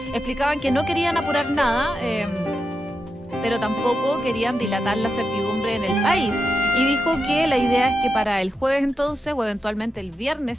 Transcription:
Already playing: nylon-string guitar C3 C4 D4, fiddle C5
0.65 nylon-string guitar G2 G4, fiddle G5
1.11 nylon-string guitar A#3 D4 G4, fiddle F5
1.22 fiddle F5 G5
1.35 fiddle D#5
1.42 fiddle F5
1.56 nylon-string guitar A#3, fiddle D5
1.99 nylon-string guitar F3, fiddle D5
2.23 fiddle D#5
2.28 fiddle D5
2.44 nylon-string guitar A#3 D4 G4
2.53 fiddle C5
2.58 fiddle D5
3.30 nylon-string guitar C3 G4, fiddle C5
3.76 nylon-string guitar A#3 D#4 G4
4.18 nylon-string guitar A#3
4.53 fiddle D5
4.59 nylon-string guitar G3, fiddle C5
5.03 nylon-string guitar A#3 D#4 G4
5.87 nylon-string guitar G#3 G4, fiddle G5
5.97 fiddle G#5
6.01 fiddle G5
6.10 fiddle F5
6.15 fiddle G5
6.29 nylon-string guitar C4 D#4 G4, fiddle F5
6.72 nylon-string guitar C4
7.14 nylon-string guitar C4, fiddle G5
7.58 nylon-string guitar C4 D#4 G4

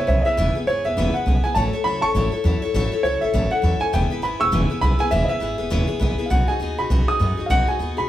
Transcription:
0.07 upright bass B1, steel-string acoustic guitar B3 E4 G#4 B4, upright piano C#5 E5
0.22 steel-string acoustic guitar G#4, upright piano D#5
0.26 steel-string acoustic guitar B3 E4 B4, upright piano E5
0.37 upright bass E1, steel-string acoustic guitar C#3 E3 B3 E4 G#4 B4
0.55 steel-string acoustic guitar B3 E4 G#4 B4, muted upright bass stroke
0.67 upright bass G#1, steel-string acoustic guitar B3 E4 G#4 B4, upright piano C#5
0.84 upright bass E1, steel-string acoustic guitar B3 E4 G#4 B4, upright piano E5
0.97 upright bass E1, steel-string acoustic guitar C#3 E3 B3 E4 G#4 B4
1.14 steel-string acoustic guitar B3 E4 G#4 B4, upright piano F#5, muted upright bass stroke
1.26 upright bass B1, steel-string acoustic guitar B3 E4 G#4 B4
1.43 steel-string acoustic guitar B3 E4 G#4 B4, upright piano G#5, muted upright bass stroke
1.55 upright bass A1, steel-string acoustic guitar F#3 A3 E4 A4 C#5, upright piano A5
1.73 steel-string acoustic guitar E4 A4 C#5
1.84 upright bass C#2, steel-string acoustic guitar F#3 E4 A4 C#5, upright piano B5
2.01 upright bass A1, steel-string acoustic guitar E4 A4 C#5, upright piano A5 C#6
2.15 upright bass A1, steel-string acoustic guitar F#3 A3 E4 A4 C#5
2.32 steel-string acoustic guitar E4 A4 C#5
2.44 upright bass E2, steel-string acoustic guitar F#3 E4 A4 C#5
2.62 steel-string acoustic guitar E4 A4 C#5, muted upright bass stroke
2.74 upright bass A1, steel-string acoustic guitar F#3 A3 E4 A4 C#5
2.92 steel-string acoustic guitar E4 A4 C#5
3.03 upright bass C#2, steel-string acoustic guitar F#3 E4 A4 C#5, upright piano C#5
3.21 upright bass A1, steel-string acoustic guitar E4 A4 C#5, upright piano E5
3.33 upright bass A1, steel-string acoustic guitar F#3 A3 E4 A4 C#5
3.51 steel-string acoustic guitar E4 A4 C#5, upright piano F#5
3.62 upright bass E2, steel-string acoustic guitar F#3 E4 A4 C#5
3.80 steel-string acoustic guitar E4 A4 C#5, upright piano G#5, muted upright bass stroke
3.93 upright bass E1, steel-string acoustic guitar C#3 E3 B3 E4 G#4 B4, upright piano G5
4.10 steel-string acoustic guitar B3 E4 G#4 B4, muted upright bass stroke
4.22 upright bass G#1, steel-string acoustic guitar B3 E4 G#4 B4, upright piano B5
4.40 upright bass E1, steel-string acoustic guitar B3 E4 G#4 B4, upright piano C#6 E6
4.52 upright bass E1, steel-string acoustic guitar C#3 E3 B3 E4 G#4 B4
4.70 steel-string acoustic guitar B3 E4 G#4 B4, muted upright bass stroke
4.81 upright bass B1, steel-string acoustic guitar B3 E4 G#4 B4, upright piano B5
4.99 steel-string acoustic guitar B3 E4 G#4 B4, upright piano G#5
5.11 upright bass E1, steel-string acoustic guitar C#3 E3 B3 E4 G#4 B4, upright piano E5
5.25 steel-string acoustic guitar G#4, upright piano D#5
5.29 steel-string acoustic guitar B3 E4 B4, upright piano E5, muted upright bass stroke
5.40 upright bass G#1, steel-string acoustic guitar B3 E4 G#4 B4
5.58 upright bass E1, steel-string acoustic guitar B3 E4 G#4 B4
5.70 upright bass E1, steel-string acoustic guitar C#3 E3 B3 E4 G#4 B4
5.87 steel-string acoustic guitar B3 E4 G#4 B4, muted upright bass stroke
6.00 upright bass A#1, steel-string acoustic guitar B3 E4 G#4 B4
6.18 steel-string acoustic guitar B3 E4 G#4 B4, muted upright bass stroke
6.26 upright piano F5
6.30 upright bass B1, steel-string acoustic guitar B3 D#4 F#4 G#4, upright piano F#5
6.47 steel-string acoustic guitar D#4 F#4 G#4, upright piano G#5, muted upright bass stroke
6.60 upright bass D#2, steel-string acoustic guitar B3 D#4 F#4 G#4
6.78 upright bass B1, steel-string acoustic guitar D#4 F#4 G#4, upright piano B5
6.90 upright bass B1, steel-string acoustic guitar B3 D#4 F#4 G#4
7.08 steel-string acoustic guitar D#4 F#4 G#4, upright piano D#6, muted upright bass stroke
7.20 upright bass F#2, steel-string acoustic guitar B3 D#4 F#4 G#4
7.37 steel-string acoustic guitar D#4 F#4 G#4, muted upright bass stroke
7.46 upright bass B1, steel-string acoustic guitar B3, upright piano F5
7.50 steel-string acoustic guitar D#4 F#4 G#4, upright piano F#5
7.67 steel-string acoustic guitar D#4 F#4 G#4, upright piano G#5, muted upright bass stroke
7.79 upright bass D#2, steel-string acoustic guitar B3 D#4 F#4 G#4
7.97 upright bass B1, steel-string acoustic guitar D#4 F#4 G#4, upright piano B5

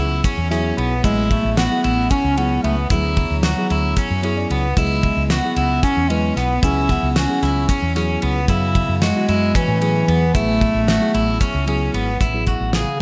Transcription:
Already playing: fretless electric bass C#2, tine electric piano F#3 B3 E4 G#4, clean electric guitar E4
0.24 clean electric guitar C#4, kick, ride, shaker
0.38 fretless electric bass E2
0.50 tine electric piano F#3 B3 E4 G#4 E5, clean electric guitar C#4, snare, ride
0.77 fretless electric bass B1, clean electric guitar B3, tine electric piano B5, ride
1.03 fretless electric bass A1, tine electric piano F#3 B3 E4 G#4, bass clarinet G#3, clean electric guitar E4, kick, ride, shaker
1.31 bass clarinet A3, kick, ride
1.45 fretless electric bass A1
1.57 bass clarinet B3, clean electric guitar F#4, snare, ride, shaker
1.70 tine electric piano F#3 B3 E4 G#4
1.84 fretless electric bass A1, clean electric guitar E4, ride, shaker
2.10 bass clarinet C#4, clean electric guitar C#4, kick, snare, ride, shaker
2.24 fretless electric bass C#2
2.37 tine electric piano F#3 B3 E4 G#4, bass clarinet B3, clean electric guitar C#4, ride
2.63 fretless electric bass C#2, bass clarinet A3, clean electric guitar B3, ride
2.90 fretless electric bass D2, tine electric piano F#3 B3 E4 G#4, bass clarinet F#3, clean electric guitar E4, kick, ride, shaker
3.17 kick, ride
3.30 fretless electric bass D2
3.43 clean electric guitar F#4, snare, ride
3.57 tine electric piano F#3 B3 E4 G#4
3.70 fretless electric bass D2, clean electric guitar E4, ride
3.96 clean electric guitar C#4, kick, ride, shaker
4.11 fretless electric bass F#2
4.23 tine electric piano F#3 B3 E4 G#4 C#5, clean electric guitar C#4, ride
4.37 tine electric piano D5
4.50 fretless electric bass C#2, clean electric guitar B3, tine electric piano F#5, ride
4.76 fretless electric bass C#2, tine electric piano F#3 B3 E4 G#4, bass clarinet G#3, clean electric guitar E4, kick, ride, shaker
5.03 kick, ride
5.17 fretless electric bass C#2
5.30 bass clarinet B3, clean electric guitar F#4, snare, ride, shaker
5.43 tine electric piano F#3 B3 E4 G#4
5.56 fretless electric bass C#2, clean electric guitar E4, ride, shaker
5.83 bass clarinet C#4, clean electric guitar C#4, kick, ride, shaker
5.97 fretless electric bass E2
6.09 tine electric piano F#3 B3 E4 B4, bass clarinet G#3, clean electric guitar C#4, ride
6.36 fretless electric bass B1, bass clarinet B3, clean electric guitar B3, snare, ride
6.62 fretless electric bass C#2, tine electric piano F#3 B3 E4 G#4, bass clarinet C#4, clean electric guitar E4, kick, ride, shaker
6.89 bass clarinet B3, kick, snare, ride
7.03 fretless electric bass C#2
7.16 bass clarinet C#4, clean electric guitar F#4, snare, ride, shaker
7.28 tine electric piano F#3 B3 E4 G#4
7.42 fretless electric bass C#2, clean electric guitar E4, snare, ride, shaker
7.69 clean electric guitar C#4, kick, ride, shaker
7.82 fretless electric bass E2
7.95 tine electric piano F#3 B3 E4 G#4, clean electric guitar C#4, snare, ride
8.22 fretless electric bass C#2, clean electric guitar B3, ride
8.48 fretless electric bass F#2, bass clarinet C#3, tine electric piano F#3 B3 E4 G#4, clean electric guitar E4, kick, ride, shaker
8.75 kick, ride
8.89 fretless electric bass F#2
9.02 bass clarinet G#3, clean electric guitar F#4, snare, ride, shaker
9.15 tine electric piano F#3 B3 E4 F#4
9.28 fretless electric bass F#2, clean electric guitar E4, ride, shaker
9.55 bass clarinet E3, clean electric guitar C#4, kick, ride, shaker
9.68 fretless electric bass A2
9.81 tine electric piano F#3 B3 E4 G#4, clean electric guitar C#4, ride
10.08 fretless electric bass E2, clean electric guitar B3, ride
10.34 fretless electric bass A1, tine electric piano F#3 B3 E4 G#4, bass clarinet A3, clean electric guitar E4, kick, ride, shaker
10.61 kick, ride
10.75 fretless electric bass A1
10.88 clean electric guitar F#4, snare, ride
11.00 tine electric piano F#3 B3 E4 G#4
11.14 fretless electric bass A1, clean electric guitar E4, ride
11.41 clean electric guitar C#4, kick, ride, shaker
11.55 fretless electric bass C#2
11.67 tine electric piano F#3 B3 E4 G#4, clean electric guitar C#4, ride
11.94 fretless electric bass G#1, clean electric guitar B3, ride
12.20 fretless electric bass A1, clean electric guitar E4, kick, closed hi-hat, shaker
12.33 tine electric piano F#3 B3 E4 G#4
12.47 clean electric guitar F#4, kick, closed hi-hat
12.60 fretless electric bass A1
12.73 bass clarinet C#3, clean electric guitar G#4, snare, closed hi-hat

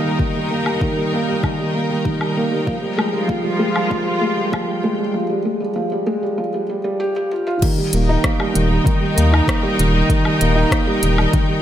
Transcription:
Already playing: felt piano D#3 G3 A#3, string section D#3 D#4 A#4 G5
0.04 felt piano G3
0.19 felt piano D#3, kick
0.35 felt piano G3
0.51 felt piano A#3
0.66 felt piano G3, low woodblock
0.81 felt piano D#3, kick
0.97 felt piano G3
1.13 felt piano A#3
1.29 felt piano G3
1.43 felt piano D#3, kick, low woodblock
1.59 felt piano G3
1.75 felt piano A#3
1.90 felt piano G3
2.05 felt piano D#3, kick
2.21 felt piano G3, low woodblock
2.37 felt piano A#3
2.52 felt piano G3
2.66 felt piano F3, string section F3, kick
2.82 felt piano G3
2.98 felt piano G#3, low woodblock
3.13 felt piano G3, string section F4
3.28 felt piano F3, kick
3.44 felt piano G3
3.59 felt piano G#3
3.75 felt piano G3, low woodblock
3.90 felt piano F3, kick
4.06 felt piano G3
4.21 felt piano G#3
4.37 felt piano G3
4.52 felt piano F3, kick, low woodblock
4.68 felt piano G3
4.84 felt piano G#3
4.99 felt piano G3
5.14 felt piano F3
5.30 felt piano G3
5.45 felt piano G#3
5.60 felt piano G3
5.76 felt piano F3
5.92 felt piano G3
6.07 felt piano G#3
6.23 felt piano G3
6.38 felt piano F3
6.54 felt piano G3
6.69 felt piano G3
6.84 felt piano G3
7.00 felt piano G4
7.16 felt piano G4, high tom
7.32 felt piano F4, mid tom
7.47 felt piano F4, mid tom
7.62 felt piano D#3, string section D#3, kick, closed hi-hat, crash
7.78 felt piano G3
7.91 analog synth bass D#1, felt piano A#3, string section A#4, closed hi-hat
8.02 string section D#4
8.09 felt piano D#4, string section G5
8.24 felt piano A#3, kick, cross-stick, closed hi-hat
8.40 felt piano G3, low woodblock
8.54 analog synth bass D#1, felt piano D#3, closed hi-hat
8.69 felt piano G3
8.85 felt piano D#3, kick, closed hi-hat
9.01 felt piano G3
9.16 analog synth bass D#2, felt piano A#3, closed hi-hat
9.32 felt piano D#4, low woodblock
9.47 felt piano A#3, kick, cross-stick, closed hi-hat
9.63 felt piano G3
9.78 analog synth bass D#1, felt piano D#3, closed hi-hat
9.94 felt piano G3
10.09 felt piano D#3, kick, closed hi-hat
10.25 felt piano G3, low woodblock
10.40 analog synth bass D#1, felt piano A#3, closed hi-hat
10.55 felt piano D#4
10.71 felt piano A#3, kick, cross-stick, closed hi-hat
10.87 felt piano G3
11.03 analog synth bass D#1, felt piano D#3, closed hi-hat
11.18 felt piano G3, low woodblock
11.33 felt piano D#3, kick, closed hi-hat
11.49 felt piano G3

